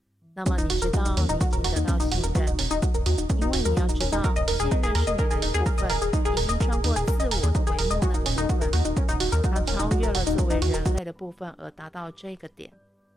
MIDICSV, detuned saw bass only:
0, 0, Header, 1, 2, 480
1, 0, Start_track
1, 0, Key_signature, -6, "minor"
1, 0, Tempo, 472441
1, 470, Time_signature, 4, 2, 24, 8
1, 11161, End_track
2, 0, Start_track
2, 0, Title_t, "Detuned saw bass"
2, 0, Program_c, 0, 39
2, 592, Note_on_c, 0, 27, 85
2, 673, Note_off_c, 0, 27, 0
2, 710, Note_on_c, 0, 27, 94
2, 794, Note_off_c, 0, 27, 0
2, 831, Note_on_c, 0, 27, 90
2, 913, Note_off_c, 0, 27, 0
2, 1072, Note_on_c, 0, 27, 83
2, 1153, Note_off_c, 0, 27, 0
2, 1189, Note_on_c, 0, 39, 99
2, 1273, Note_off_c, 0, 39, 0
2, 1311, Note_on_c, 0, 27, 87
2, 1393, Note_off_c, 0, 27, 0
2, 1550, Note_on_c, 0, 27, 80
2, 1632, Note_off_c, 0, 27, 0
2, 1670, Note_on_c, 0, 27, 96
2, 1753, Note_off_c, 0, 27, 0
2, 1791, Note_on_c, 0, 39, 83
2, 1873, Note_off_c, 0, 39, 0
2, 2031, Note_on_c, 0, 27, 85
2, 2113, Note_off_c, 0, 27, 0
2, 2150, Note_on_c, 0, 27, 105
2, 2233, Note_off_c, 0, 27, 0
2, 2270, Note_on_c, 0, 27, 89
2, 2352, Note_off_c, 0, 27, 0
2, 2511, Note_on_c, 0, 27, 90
2, 2593, Note_off_c, 0, 27, 0
2, 2630, Note_on_c, 0, 27, 95
2, 2713, Note_off_c, 0, 27, 0
2, 2751, Note_on_c, 0, 27, 88
2, 2832, Note_off_c, 0, 27, 0
2, 2990, Note_on_c, 0, 27, 87
2, 3072, Note_off_c, 0, 27, 0
2, 3109, Note_on_c, 0, 39, 98
2, 3193, Note_off_c, 0, 39, 0
2, 3230, Note_on_c, 0, 27, 90
2, 3312, Note_off_c, 0, 27, 0
2, 3471, Note_on_c, 0, 27, 86
2, 3552, Note_off_c, 0, 27, 0
2, 3588, Note_on_c, 0, 27, 101
2, 3673, Note_off_c, 0, 27, 0
2, 3710, Note_on_c, 0, 39, 88
2, 3792, Note_off_c, 0, 39, 0
2, 3951, Note_on_c, 0, 27, 82
2, 4032, Note_off_c, 0, 27, 0
2, 4069, Note_on_c, 0, 27, 101
2, 4153, Note_off_c, 0, 27, 0
2, 4190, Note_on_c, 0, 27, 91
2, 4272, Note_off_c, 0, 27, 0
2, 4430, Note_on_c, 0, 27, 87
2, 4512, Note_off_c, 0, 27, 0
2, 4548, Note_on_c, 0, 27, 100
2, 4633, Note_off_c, 0, 27, 0
2, 4671, Note_on_c, 0, 27, 91
2, 4753, Note_off_c, 0, 27, 0
2, 4911, Note_on_c, 0, 27, 88
2, 4992, Note_off_c, 0, 27, 0
2, 5030, Note_on_c, 0, 39, 101
2, 5113, Note_off_c, 0, 39, 0
2, 5151, Note_on_c, 0, 27, 89
2, 5233, Note_off_c, 0, 27, 0
2, 5392, Note_on_c, 0, 27, 87
2, 5473, Note_off_c, 0, 27, 0
2, 5509, Note_on_c, 0, 27, 100
2, 5593, Note_off_c, 0, 27, 0
2, 5632, Note_on_c, 0, 39, 83
2, 5713, Note_off_c, 0, 39, 0
2, 5871, Note_on_c, 0, 27, 82
2, 5953, Note_off_c, 0, 27, 0
2, 5990, Note_on_c, 0, 27, 104
2, 6073, Note_off_c, 0, 27, 0
2, 6111, Note_on_c, 0, 27, 91
2, 6193, Note_off_c, 0, 27, 0
2, 6352, Note_on_c, 0, 27, 85
2, 6433, Note_off_c, 0, 27, 0
2, 6470, Note_on_c, 0, 27, 96
2, 6554, Note_off_c, 0, 27, 0
2, 6592, Note_on_c, 0, 27, 88
2, 6673, Note_off_c, 0, 27, 0
2, 6832, Note_on_c, 0, 27, 86
2, 6913, Note_off_c, 0, 27, 0
2, 6950, Note_on_c, 0, 39, 96
2, 7033, Note_off_c, 0, 39, 0
2, 7071, Note_on_c, 0, 27, 86
2, 7153, Note_off_c, 0, 27, 0
2, 7312, Note_on_c, 0, 27, 82
2, 7393, Note_off_c, 0, 27, 0
2, 7430, Note_on_c, 0, 27, 99
2, 7514, Note_off_c, 0, 27, 0
2, 7552, Note_on_c, 0, 39, 85
2, 7633, Note_off_c, 0, 39, 0
2, 7792, Note_on_c, 0, 27, 86
2, 7873, Note_off_c, 0, 27, 0
2, 7911, Note_on_c, 0, 27, 101
2, 7994, Note_off_c, 0, 27, 0
2, 8032, Note_on_c, 0, 27, 93
2, 8113, Note_off_c, 0, 27, 0
2, 8272, Note_on_c, 0, 27, 83
2, 8353, Note_off_c, 0, 27, 0
2, 8390, Note_on_c, 0, 27, 94
2, 8474, Note_off_c, 0, 27, 0
2, 8511, Note_on_c, 0, 27, 88
2, 8593, Note_off_c, 0, 27, 0
2, 8752, Note_on_c, 0, 27, 85
2, 8833, Note_off_c, 0, 27, 0
2, 8870, Note_on_c, 0, 39, 103
2, 8954, Note_off_c, 0, 39, 0
2, 8991, Note_on_c, 0, 27, 85
2, 9073, Note_off_c, 0, 27, 0
2, 9232, Note_on_c, 0, 27, 84
2, 9313, Note_off_c, 0, 27, 0
2, 9350, Note_on_c, 0, 27, 95
2, 9434, Note_off_c, 0, 27, 0
2, 9472, Note_on_c, 0, 39, 84
2, 9553, Note_off_c, 0, 39, 0
2, 9711, Note_on_c, 0, 27, 86
2, 9793, Note_off_c, 0, 27, 0
2, 9830, Note_on_c, 0, 27, 105
2, 9914, Note_off_c, 0, 27, 0
2, 9952, Note_on_c, 0, 27, 91
2, 10033, Note_off_c, 0, 27, 0
2, 10192, Note_on_c, 0, 27, 86
2, 10273, Note_off_c, 0, 27, 0
2, 10310, Note_on_c, 0, 27, 94
2, 10393, Note_off_c, 0, 27, 0
2, 10431, Note_on_c, 0, 27, 91
2, 10513, Note_off_c, 0, 27, 0
2, 10672, Note_on_c, 0, 27, 84
2, 10753, Note_off_c, 0, 27, 0
2, 10789, Note_on_c, 0, 39, 96
2, 10873, Note_off_c, 0, 39, 0
2, 10911, Note_on_c, 0, 27, 92
2, 10993, Note_off_c, 0, 27, 0
2, 11161, End_track
0, 0, End_of_file